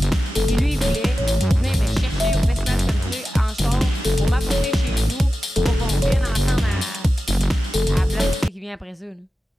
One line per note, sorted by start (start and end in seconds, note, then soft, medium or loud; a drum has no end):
0.00 0.11 F#1 loud
0.00 closed hi-hat medium
0.00 tambourine soft
0.12 kick loud
0.12 snare loud
0.12 ride medium
0.12 tambourine soft
0.26 tambourine soft
0.35 0.46 F#1 loud
0.35 0.56 A4 medium
0.35 open hi-hat loud
0.35 tambourine medium
0.48 0.92 F#1 loud
0.48 closed hi-hat medium
0.48 tambourine soft
0.58 kick loud
0.58 ride medium
0.58 tambourine soft
0.71 open hi-hat medium
0.71 tambourine soft
0.81 1.03 C#5 medium
0.81 snare medium
0.81 open hi-hat loud
0.81 tambourine medium
0.95 closed hi-hat medium
0.95 tambourine soft
1.04 kick loud
1.04 snare loud
1.04 ride medium
1.04 tambourine soft
1.18 1.39 A1 loud
1.18 1.24 C#5 medium
1.18 closed hi-hat medium
1.28 1.36 C#5 medium
1.28 open hi-hat loud
1.28 tambourine medium
1.41 1.72 F#2 loud
1.41 closed hi-hat medium
1.41 tambourine soft
1.51 kick loud
1.51 ride medium
1.51 tambourine soft
1.64 closed hi-hat soft
1.64 tambourine soft
1.74 2.08 A1 loud
1.74 kick medium
1.74 open hi-hat loud
1.74 tambourine medium
1.87 closed hi-hat medium
1.87 tambourine soft
1.97 kick loud
1.97 snare loud
1.97 ride medium
2.10 2.31 F#1 loud
2.10 tambourine soft
2.20 2.66 E5 medium
2.20 open hi-hat loud
2.20 tambourine medium
2.33 2.41 F#1 medium
2.33 closed hi-hat medium
2.33 tambourine soft
2.43 2.65 F#1 loud
2.43 kick loud
2.43 ride medium
2.43 tambourine soft
2.56 closed hi-hat medium
2.56 tambourine soft
2.66 2.88 F#1 loud
2.66 open hi-hat loud
2.66 tambourine medium
2.79 closed hi-hat medium
2.79 tambourine soft
2.89 3.11 F#2 loud
2.89 kick loud
2.89 snare loud
2.89 ride medium
3.02 closed hi-hat medium
3.12 open hi-hat loud
3.12 tambourine medium
3.25 closed hi-hat medium
3.25 tambourine soft
3.35 kick loud
3.35 ride medium
3.35 tambourine soft
3.48 closed hi-hat soft
3.48 tambourine soft
3.58 3.80 F#1 loud
3.58 open hi-hat loud
3.58 tambourine medium
3.71 closed hi-hat medium
3.71 tambourine soft
3.81 kick loud
3.81 snare loud
3.81 ride medium
3.81 tambourine soft
3.95 tambourine soft
4.05 4.16 F#1 medium
4.05 4.26 A4 medium
4.05 open hi-hat loud
4.05 tambourine medium
4.18 4.62 F#1 loud
4.18 closed hi-hat medium
4.18 tambourine soft
4.28 kick loud
4.28 ride medium
4.28 tambourine soft
4.41 open hi-hat medium
4.41 tambourine soft
4.50 4.72 C#5 medium
4.50 snare medium
4.50 open hi-hat loud
4.50 tambourine medium
4.64 closed hi-hat medium
4.64 tambourine soft
4.73 kick loud
4.73 snare loud
4.73 ride medium
4.73 tambourine soft
4.87 5.08 A1 loud
4.87 closed hi-hat medium
4.97 open hi-hat loud
4.97 tambourine medium
5.10 closed hi-hat medium
5.10 tambourine soft
5.20 kick loud
5.20 ride medium
5.20 tambourine soft
5.33 closed hi-hat soft
5.33 tambourine soft
5.43 open hi-hat loud
5.43 tambourine medium
5.56 5.88 E1 loud
5.56 5.77 A4 medium
5.56 closed hi-hat medium
5.56 tambourine soft
5.66 kick loud
5.66 snare loud
5.66 ride medium
5.80 tambourine soft
5.89 6.00 F#1 loud
5.89 open hi-hat loud
5.89 tambourine medium
6.02 6.11 E1 medium
6.02 6.66 C#5 medium
6.02 closed hi-hat medium
6.02 tambourine soft
6.12 6.34 F#1 loud
6.12 kick loud
6.12 ride medium
6.12 tambourine medium
6.25 closed hi-hat medium
6.25 tambourine soft
6.35 6.57 F#1 loud
6.35 open hi-hat loud
6.35 tambourine medium
6.48 closed hi-hat medium
6.48 tambourine soft
6.58 6.80 F#2 loud
6.58 kick loud
6.58 snare loud
6.58 ride medium
6.71 closed hi-hat medium
6.81 open hi-hat loud
6.81 tambourine medium
6.95 closed hi-hat medium
6.95 tambourine soft
7.05 kick loud
7.05 ride medium
7.05 tambourine soft
7.18 closed hi-hat soft
7.18 tambourine soft
7.28 7.49 F#1 loud
7.28 open hi-hat loud
7.28 tambourine medium
7.41 closed hi-hat medium
7.41 tambourine soft
7.50 kick loud
7.50 snare loud
7.50 ride medium
7.50 tambourine soft
7.64 tambourine soft
7.74 7.85 F#1 loud
7.74 7.95 A4 medium
7.74 open hi-hat loud
7.74 tambourine medium
7.87 8.31 F#1 medium
7.87 closed hi-hat medium
7.87 tambourine soft
7.97 kick loud
7.97 ride medium
7.97 tambourine soft
8.10 open hi-hat medium
8.10 tambourine soft
8.20 8.41 C#5 medium
8.20 snare medium
8.20 open hi-hat loud
8.20 tambourine medium
8.33 closed hi-hat medium
8.33 tambourine soft
8.43 kick loud
8.43 snare loud
8.43 ride medium
8.43 tambourine soft